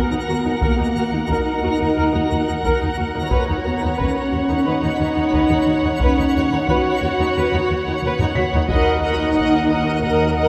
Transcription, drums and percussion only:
0.61 taiko
1.29 taiko
2.63 taiko
3.31 taiko
3.99 taiko
5.33 taiko
6.00 taiko
6.68 taiko
8.03 taiko mid
8.19 taiko low-mid
8.36 taiko mid
8.53 taiko low
8.70 taiko
9.38 taiko

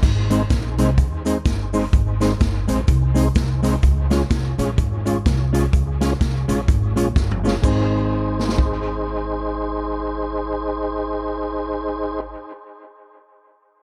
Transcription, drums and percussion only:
0.03 kick, crash, cabasa
0.30 closed hi-hat, cabasa
0.50 kick, snare, closed hi-hat, cabasa
0.78 closed hi-hat, cabasa
0.98 kick, closed hi-hat, cabasa
1.26 closed hi-hat, cabasa
1.45 kick, snare, closed hi-hat, cabasa
1.74 open hi-hat, cabasa
1.93 kick, closed hi-hat, cabasa
2.21 snare, closed hi-hat, cabasa
2.40 kick, snare, closed hi-hat, cabasa
2.68 closed hi-hat, cabasa
2.88 kick, closed hi-hat, cabasa
3.15 closed hi-hat, cabasa
3.35 kick, snare, closed hi-hat, cabasa
3.63 closed hi-hat, cabasa
3.83 kick, closed hi-hat, cabasa
4.11 snare, closed hi-hat, cabasa
4.31 kick, snare, closed hi-hat, cabasa
4.59 closed hi-hat, cabasa
4.78 kick, closed hi-hat, cabasa
5.06 closed hi-hat, cabasa
5.26 kick, snare, closed hi-hat, cabasa
5.54 closed hi-hat, cabasa
5.73 kick, closed hi-hat, cabasa
6.01 snare, closed hi-hat, cabasa
6.21 kick, snare, closed hi-hat, cabasa
6.49 closed hi-hat, cabasa
6.68 kick, closed hi-hat, cabasa
6.97 closed hi-hat, cabasa
7.16 kick, snare, cabasa
7.31 mid tom
7.45 snare, cabasa
7.63 kick, crash, cabasa
8.39 snare
8.49 snare
8.58 kick

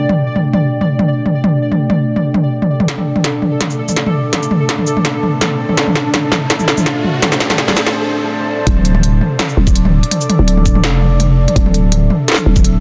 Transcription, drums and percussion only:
0.09 mid tom
0.36 mid tom
0.53 mid tom
0.81 mid tom
0.99 mid tom
1.26 mid tom
1.44 mid tom
1.72 mid tom
1.90 mid tom
2.16 mid tom
2.34 mid tom
2.62 mid tom
2.80 mid tom
2.88 snare, closed hi-hat
2.98 mid tom
3.16 mid tom
3.24 snare, closed hi-hat
3.42 mid tom
3.61 snare, closed hi-hat, mid tom
3.70 shaker
3.89 mid tom, shaker
3.96 snare, closed hi-hat
4.06 mid tom
4.33 snare, closed hi-hat, mid tom
4.43 shaker
4.51 mid tom
4.69 snare, closed hi-hat
4.79 mid tom
4.87 shaker
4.97 mid tom
5.05 snare, closed hi-hat
5.23 mid tom
5.41 snare, closed hi-hat, mid tom
5.69 mid tom
5.77 snare, closed hi-hat
5.87 mid tom
5.95 snare
6.14 snare, closed hi-hat, mid tom
6.32 snare, mid tom
6.50 snare, closed hi-hat
6.60 mid tom, shaker
6.68 snare
6.77 mid tom, shaker
6.86 snare, closed hi-hat
7.04 mid tom
7.22 snare, closed hi-hat, mid tom
7.32 snare, shaker
7.40 snare, closed hi-hat
7.50 snare, mid tom
7.58 snare, closed hi-hat
7.68 snare, mid tom
7.71 mid tom
7.74 snare, mid tom, shaker
7.87 snare
8.67 kick, closed hi-hat
8.77 mid tom
8.85 closed hi-hat
8.95 mid tom
9.03 closed hi-hat
9.21 mid tom
9.39 snare, closed hi-hat, mid tom
9.49 shaker
9.67 kick, mid tom, shaker
9.76 closed hi-hat
9.85 mid tom
10.03 closed hi-hat
10.11 closed hi-hat, mid tom
10.21 shaker
10.30 closed hi-hat, mid tom
10.48 closed hi-hat
10.57 mid tom
10.66 kick, shaker
10.75 mid tom
10.84 snare, closed hi-hat
11.02 mid tom
11.20 closed hi-hat, mid tom
11.48 closed hi-hat, mid tom
11.56 kick, closed hi-hat
11.66 mid tom
11.74 closed hi-hat
11.92 closed hi-hat, mid tom
12.10 mid tom
12.28 snare, closed hi-hat
12.32 snare
12.34 snare, mid tom, shaker
12.56 kick, mid tom, shaker
12.64 closed hi-hat

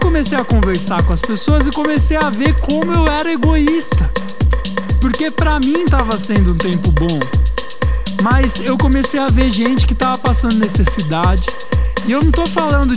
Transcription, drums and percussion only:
0.01 kick, cross-stick, closed hi-hat
0.14 closed hi-hat
0.26 open hi-hat, low conga
0.38 cross-stick, closed hi-hat
0.50 kick, closed hi-hat
0.63 cross-stick, closed hi-hat
0.75 open hi-hat, low conga
0.87 closed hi-hat, low conga
0.99 kick, cross-stick, closed hi-hat
1.12 closed hi-hat
1.23 cross-stick, open hi-hat
1.36 closed hi-hat
1.48 kick, closed hi-hat
1.60 cross-stick, closed hi-hat
1.72 open hi-hat
1.85 cross-stick, closed hi-hat
1.97 kick, closed hi-hat
2.09 closed hi-hat
2.21 cross-stick, open hi-hat, low conga
2.33 closed hi-hat
2.45 kick, cross-stick, closed hi-hat
2.58 closed hi-hat
2.70 open hi-hat, low conga
2.82 cross-stick, closed hi-hat, low conga
2.94 kick, closed hi-hat
3.07 cross-stick, closed hi-hat
3.19 open hi-hat
3.31 closed hi-hat
3.43 kick, cross-stick, closed hi-hat
3.56 closed hi-hat
3.67 cross-stick, open hi-hat
3.80 closed hi-hat
3.92 kick, cross-stick, closed hi-hat, maracas
4.04 closed hi-hat
4.16 cross-stick, open hi-hat, low conga, maracas
4.29 closed hi-hat, maracas
4.40 kick, closed hi-hat, maracas
4.53 cross-stick, closed hi-hat
4.65 open hi-hat, low conga, maracas
4.77 cross-stick, closed hi-hat, low conga, maracas
4.89 kick, closed hi-hat, maracas
5.01 closed hi-hat, maracas
5.14 cross-stick, open hi-hat, maracas
5.26 closed hi-hat, maracas
5.38 kick, cross-stick, closed hi-hat, maracas
5.51 closed hi-hat, maracas
5.62 open hi-hat, maracas
5.75 cross-stick, closed hi-hat, maracas
5.87 kick, closed hi-hat, maracas
5.99 cross-stick, closed hi-hat
6.11 open hi-hat, low conga, maracas
6.24 closed hi-hat, maracas
6.36 kick, cross-stick, closed hi-hat, maracas
6.48 closed hi-hat
6.60 cross-stick, open hi-hat, low conga, maracas
6.72 closed hi-hat, low conga, maracas
6.84 kick, closed hi-hat, maracas
6.97 cross-stick, closed hi-hat, maracas
7.09 open hi-hat, maracas
7.21 cross-stick, closed hi-hat, maracas
7.33 kick, closed hi-hat, maracas
7.46 closed hi-hat, maracas
7.58 cross-stick, open hi-hat, maracas
7.70 closed hi-hat, maracas
7.82 kick, cross-stick, closed hi-hat, maracas
7.95 closed hi-hat
8.06 open hi-hat, low conga, maracas
8.19 cross-stick, closed hi-hat, maracas
8.31 kick, closed hi-hat, maracas
8.43 cross-stick, closed hi-hat
8.55 open hi-hat, low conga, maracas
8.68 closed hi-hat, low conga, maracas
8.80 kick, cross-stick, closed hi-hat, maracas
8.91 closed hi-hat, maracas
9.04 cross-stick, open hi-hat, maracas
9.17 closed hi-hat, maracas
9.28 kick, closed hi-hat, maracas
9.41 cross-stick, closed hi-hat, maracas
9.53 open hi-hat, maracas
9.65 cross-stick, closed hi-hat, maracas
9.77 kick, closed hi-hat, maracas
9.90 closed hi-hat
10.02 cross-stick, open hi-hat, low conga, maracas
10.14 closed hi-hat, maracas
10.25 kick, cross-stick, closed hi-hat, maracas
10.39 closed hi-hat
10.50 open hi-hat, low conga, maracas
10.63 cross-stick, closed hi-hat, low conga, maracas
10.75 kick, closed hi-hat, maracas
10.87 cross-stick, closed hi-hat, maracas
10.99 open hi-hat, maracas
11.12 closed hi-hat, maracas
11.23 kick, cross-stick, closed hi-hat, maracas
11.36 closed hi-hat, maracas
11.48 cross-stick, open hi-hat, maracas
11.60 closed hi-hat, maracas
11.72 kick, cross-stick, closed hi-hat, maracas
11.85 closed hi-hat
11.97 cross-stick, open hi-hat, ride, low conga, maracas
12.09 closed hi-hat, maracas
12.21 kick, closed hi-hat, maracas
12.34 cross-stick, closed hi-hat
12.45 open hi-hat, ride, low conga, maracas
12.58 cross-stick, closed hi-hat, low conga, maracas
12.70 kick, closed hi-hat, maracas
12.82 closed hi-hat, maracas

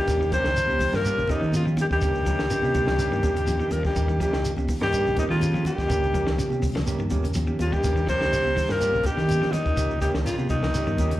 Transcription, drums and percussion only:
0.07 kick, closed hi-hat, high conga, shekere
0.22 shekere
0.32 kick, closed hi-hat, shekere
0.44 snare, shekere
0.56 closed hi-hat, high conga, shekere
0.67 high conga, shekere
0.79 kick, open hi-hat, high conga, low conga, shekere
0.93 snare, shekere
1.04 closed hi-hat, high conga, shekere
1.19 shekere
1.28 kick, closed hi-hat, high conga, shekere
1.43 shekere
1.52 closed hi-hat, high conga, shekere
1.67 shekere
1.77 closed hi-hat, high conga, low conga, shekere
1.91 kick, shekere
2.01 kick, closed hi-hat, high conga, shekere
2.15 shekere
2.26 kick, closed hi-hat, shekere
2.39 snare, shekere
2.50 closed hi-hat, high conga, shekere
2.62 high conga, shekere
2.74 kick, closed hi-hat, low conga, shekere
2.87 snare, shekere
2.99 closed hi-hat, high conga, shekere
3.11 high conga, shekere
3.23 kick, closed hi-hat, high conga, shekere
3.36 closed hi-hat, shekere
3.47 closed hi-hat, high conga, shekere
3.60 shekere
3.71 closed hi-hat, high conga, low conga, shekere
3.84 kick, snare, shekere
3.96 kick, closed hi-hat, high conga, low conga, shekere
4.09 shekere
4.21 kick, closed hi-hat, shekere
4.33 snare, shekere
4.45 closed hi-hat, high conga, shekere
4.57 high conga, shekere
4.68 kick, open hi-hat, low conga, shekere
4.82 snare, shekere
4.92 closed hi-hat, high conga, shekere
5.07 shekere
5.17 kick, closed hi-hat, high conga, low conga, shekere
5.32 shekere
5.40 closed hi-hat, high conga, shekere
5.55 shekere
5.65 closed hi-hat, high conga, low conga, shekere
5.78 kick, snare, shekere
5.89 kick, closed hi-hat, high conga, shekere
6.03 shekere
6.14 kick, closed hi-hat, shekere
6.27 snare, shekere
6.37 closed hi-hat, high conga, shekere
6.50 high conga, shekere
6.62 kick, open hi-hat, low conga, shekere
6.76 snare, shekere
6.87 closed hi-hat, shekere
6.99 high conga, shekere
7.10 kick, closed hi-hat, high conga, shekere
7.23 closed hi-hat, shekere
7.34 closed hi-hat, high conga, shekere
7.47 shekere
7.59 closed hi-hat, high conga, low conga, shekere
7.73 kick, shekere
7.84 kick, closed hi-hat, high conga, low conga, shekere
7.97 shekere
8.08 kick, closed hi-hat, shekere
8.22 snare, shekere
8.33 snare, closed hi-hat, high conga, shekere
8.45 high conga, shekere
8.56 kick, open hi-hat, low conga, shekere
8.69 snare, shekere
8.80 closed hi-hat, shekere
8.92 high conga, shekere
9.03 kick, closed hi-hat, high conga, shekere
9.17 snare, shekere
9.28 closed hi-hat, high conga, shekere
9.42 snare, shekere
9.53 closed hi-hat, high conga, low conga, shekere
9.66 kick, shekere
9.77 kick, closed hi-hat, high conga, shekere
9.91 shekere
10.01 kick, closed hi-hat, shekere
10.14 snare, shekere
10.26 snare, closed hi-hat, high conga, shekere
10.38 high conga, shekere
10.49 kick, closed hi-hat, low conga, shekere
10.63 snare, shekere
10.74 snare, closed hi-hat, shekere
10.87 high conga, shekere
10.98 kick, closed hi-hat, high conga, shekere
11.11 closed hi-hat, shekere

